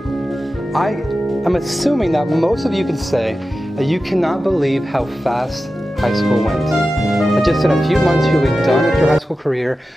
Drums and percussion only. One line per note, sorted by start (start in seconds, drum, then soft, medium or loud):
0.05 concert bass drum medium
0.30 snare soft
0.54 concert bass drum medium
0.79 snare soft
1.04 concert bass drum medium
1.28 snare soft
1.53 concert bass drum medium
1.78 snare soft
2.02 concert bass drum medium
2.28 snare soft
2.52 concert bass drum medium
2.77 snare soft
3.01 concert bass drum medium
3.26 snare soft
3.51 concert bass drum medium
3.76 snare soft
4.01 concert bass drum medium
4.25 snare soft
4.50 concert bass drum medium
4.75 snare soft
4.99 concert bass drum medium
4.99 snare soft
5.49 concert bass drum medium
5.49 snare soft
5.98 concert bass drum medium
5.98 snare medium
5.98 crash medium
6.23 snare medium
6.35 snare medium
6.47 concert bass drum medium
6.47 snare medium
6.60 snare medium
6.72 snare medium
6.97 concert bass drum medium
6.97 snare medium
7.46 concert bass drum medium
7.46 snare medium
7.83 snare medium
7.95 concert bass drum medium
7.95 snare medium
7.95 crash soft
8.20 snare medium
8.32 snare medium
8.45 concert bass drum medium
8.45 snare medium
8.57 snare medium
8.69 snare medium
8.94 concert bass drum medium
8.94 snare medium